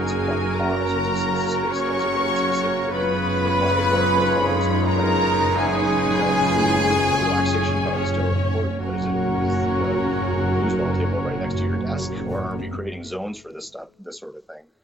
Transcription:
0.00 2.87 F#1 medium
0.00 2.87 F#2 medium
0.00 0.52 C#3 medium
0.00 0.52 A#3 medium
0.00 0.52 C#4 medium
0.00 0.56 D#4 medium
0.00 0.52 F#4 medium
0.00 2.87 F#4 medium
0.00 0.55 G#4 medium
0.00 0.56 G#4 medium
0.00 1.65 A#4 medium
0.00 2.87 A#4 medium
0.00 0.55 G#5 loud
0.00 0.55 G#5 medium
0.53 1.67 C#3 medium
0.53 1.67 A#3 medium
0.53 1.11 C#4 medium
0.53 1.67 C#4 medium
0.53 1.67 F#4 medium
0.53 1.69 A#4 loud
0.53 1.68 A#5 loud
0.53 1.69 A#5 loud
1.13 2.87 C#4 loud
1.68 2.89 C#3 medium
1.68 2.89 A#3 medium
1.68 2.87 C#4 medium
1.68 2.87 F#4 medium
1.68 2.28 G#4 medium
1.68 2.90 C#5 loud
1.68 2.91 C#5 loud
1.68 2.66 C#6 loud
1.68 2.91 C#6 loud
2.28 2.90 F#4 medium
2.89 8.44 F#1 loud
2.89 8.44 F#2 loud
2.89 2.98 F#2 soft
2.89 5.51 C#3 loud
2.89 5.54 G#3 loud
2.89 4.16 B3 medium
2.89 5.37 C#4 medium
2.89 5.37 F4 medium
2.89 8.25 F4 medium
2.89 4.16 B4 medium
2.89 4.85 B4 loud
2.89 4.69 B4 loud
2.89 8.24 C#5 medium
2.89 4.81 B5 loud
2.89 4.82 B5 loud
2.99 3.07 F#2 soft
3.08 3.16 F#2 soft
3.26 3.34 F#2 soft
3.54 3.62 F#2 soft
3.64 3.71 F#2 soft
3.72 3.81 F#2 soft
3.82 3.90 F#2 soft
3.91 3.98 F#2 medium
4.00 4.07 F#2 soft
4.08 4.16 F#2 medium
4.17 7.09 D#4 medium
4.17 7.05 B4 medium
4.27 4.35 F#2 medium
4.55 4.64 F#2 medium
4.65 4.74 F#2 medium
4.75 4.84 F#2 medium
4.84 4.93 F#2 medium
4.84 5.54 A#4 loud
4.84 5.55 A#5 loud
4.84 5.56 A#5 loud
5.04 5.13 F#2 medium
5.25 5.33 F#2 medium
5.34 5.43 F#2 medium
5.44 5.54 F#2 medium
5.54 5.64 F#2 medium
5.54 8.25 C#3 loud
5.54 8.25 G#3 loud
5.54 8.24 C#4 medium
5.54 8.24 F4 medium
5.54 7.95 G#4 loud
5.54 7.95 G#5 loud
5.54 7.92 G#5 loud
5.65 5.75 F#2 medium
5.76 5.85 F#2 medium
5.86 5.95 F#2 medium
5.96 6.05 F#2 medium
6.07 6.17 F#2 medium
6.18 6.28 F#2 medium
6.29 6.39 F#2 medium
6.40 6.50 F#2 medium
6.51 6.61 F#2 medium
6.63 6.72 F#2 loud
6.73 6.84 F#2 medium
6.85 6.95 F#2 loud
6.96 7.07 F#2 loud
7.08 7.19 F#2 medium
7.08 8.48 C#4 medium
7.08 8.45 C#5 medium
7.20 7.31 F#2 loud
7.32 7.43 F#2 loud
7.44 7.55 F#2 loud
7.56 7.67 F#2 medium
7.68 7.80 F#2 loud
7.81 7.92 F#2 loud
7.93 8.05 F#2 loud
7.93 8.78 C#4 medium
7.93 8.79 C#4 medium
7.93 8.79 C#5 medium
7.93 8.79 C#5 loud
8.06 8.17 F#2 loud
8.18 8.29 F#2 loud
8.31 8.41 F#2 loud
8.43 8.53 F#2 loud
8.55 8.65 F#2 loud
8.66 8.76 F#2 loud
8.77 12.55 F#1 medium
8.77 12.55 F#2 medium
8.77 8.86 F#2 medium
8.77 12.56 C#3 medium
8.77 12.56 F#3 medium
8.77 12.54 A#3 medium
8.77 12.55 C#4 medium
8.77 12.55 F#4 medium
8.77 12.57 A#4 loud
8.77 12.56 C#5 medium
8.77 12.57 A#5 medium
8.86 8.93 F#2 medium
8.93 8.99 F#2 medium
9.00 9.06 F#2 medium
9.06 9.12 F#2 medium
9.12 9.18 F#2 medium
9.18 9.24 F#2 medium
9.25 9.31 F#2 medium
9.31 9.37 F#2 medium
9.38 9.44 F#2 medium
9.44 9.50 F#2 medium
9.50 9.56 F#2 medium
9.56 9.62 F#2 medium
9.62 9.68 F#2 loud
9.68 9.74 F#2 loud
9.74 9.81 F#2 medium
9.81 9.87 F#2 medium
9.87 9.93 F#2 medium
9.93 9.99 F#2 loud
10.00 10.06 F#2 medium
10.06 10.12 F#2 medium
10.12 10.18 F#2 medium
10.19 10.26 F#2 loud
10.26 10.32 F#2 medium
10.32 10.37 F#2 loud
10.37 10.43 F#2 medium
10.43 10.50 F#2 medium
10.50 10.56 F#2 medium
10.56 10.61 F#2 loud
10.61 10.68 F#2 medium
10.68 10.74 F#2 loud
10.74 10.80 F#2 medium
10.80 10.87 F#2 medium
10.87 10.93 F#2 medium
10.93 10.99 F#2 medium
10.99 11.05 F#2 medium
11.06 11.12 F#2 loud
11.12 11.19 F#2 medium
11.19 11.25 F#2 medium
11.25 11.31 F#2 medium
11.32 11.38 F#2 medium
11.38 11.45 F#2 medium
11.45 11.52 F#2 medium
11.52 11.58 F#2 medium
11.58 11.65 F#2 medium
11.65 11.71 F#2 medium
11.72 11.78 F#2 loud
11.78 11.84 F#2 medium
11.84 11.91 F#2 loud
11.91 11.97 F#2 medium
11.98 12.04 F#2 medium
12.04 12.10 F#2 medium
12.11 12.17 F#2 loud
12.17 12.23 F#2 loud
12.23 12.29 F#2 loud
12.30 12.36 F#2 medium
12.36 12.42 F#2 medium
12.42 12.49 F#2 medium
12.49 12.55 F#2 loud

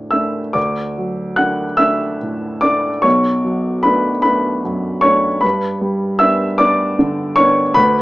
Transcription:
0.00 0.53 D2 soft
0.00 0.39 A2 soft
0.00 0.58 F#3 soft
0.00 0.13 A3 soft
0.00 0.13 D4 soft
0.11 0.52 A3 soft
0.11 0.53 D4 soft
0.11 0.53 E5 soft
0.11 0.55 E6 medium
0.53 3.00 D2 medium
0.53 1.34 D5 soft
0.53 1.38 D6 medium
0.98 1.64 F#3 soft
1.36 1.76 A3 soft
1.36 1.76 D4 soft
1.36 1.77 F#5 medium
1.36 1.79 F#6 medium
1.77 2.17 A3 soft
1.77 2.17 D4 soft
1.77 2.58 E5 medium
1.77 2.62 E6 medium
2.21 2.88 A2 soft
2.61 3.01 A3 soft
2.61 3.01 D4 soft
2.61 3.01 D5 medium
2.61 3.03 D6 medium
3.02 5.39 B1 medium
3.02 3.81 C#5 medium
3.02 3.84 C#6 medium
3.44 4.09 F#3 soft
3.83 4.21 A3 soft
3.83 4.21 D4 soft
3.83 4.21 B4 medium
3.83 4.21 B5 medium
4.22 4.61 A3 soft
4.22 4.61 D4 soft
4.22 5.00 B4 medium
4.22 5.03 B5 medium
4.65 5.28 F#2 soft
5.01 5.39 A3 soft
5.01 5.39 D4 soft
5.01 5.39 C#5 medium
5.01 5.42 C#6 medium
5.41 7.73 G2 medium
5.41 6.17 B4 medium
5.41 6.20 B5 medium
5.81 6.45 G3 soft
6.19 6.56 B3 soft
6.19 6.57 D4 soft
6.19 6.57 E5 medium
6.19 6.59 E6 medium
6.58 6.95 B3 soft
6.58 6.96 D4 medium
6.58 7.33 D5 medium
6.58 7.37 D6 medium
6.99 7.61 D3 soft
7.36 7.73 B3 soft
7.36 7.73 D4 medium
7.36 7.73 C#5 medium
7.36 7.76 C#6 medium
7.74 8.01 D2 medium
7.74 8.01 B4 medium
7.74 8.01 B5 medium

